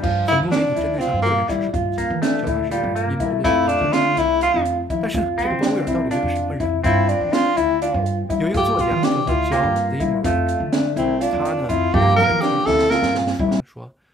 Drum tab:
CC |x-------------|--------------|--------------|--------------|
HH |--x-x-x-x-x-x-|x-x-x-x-x-x-x-|x-x-x-x-x-x-x-|x-x-x-x-x-x-x-|
SD |----o---o-----|--o-o---------|--o-o---------|----o---o-----|
T1 |--------------|--------------|--------------|--------------|
BD |o-----------o-|o-o---o-----o-|o-----------o-|o-o---o-----o-|

CC |--------------|--------------|--------------|--------------|
HH |x-x-x-x-x-x-x-|x-x-x-x-x-x-x-|x-x-x-x-x-x-x-|--------------|
SD |----o---------|----o---o-o---|----o---------|----o-oooooo-o|
T1 |--------------|--------------|--------------|o-o-----------|
BD |o-----------o-|o-o---o-----o-|o-----------o-|o-----------o-|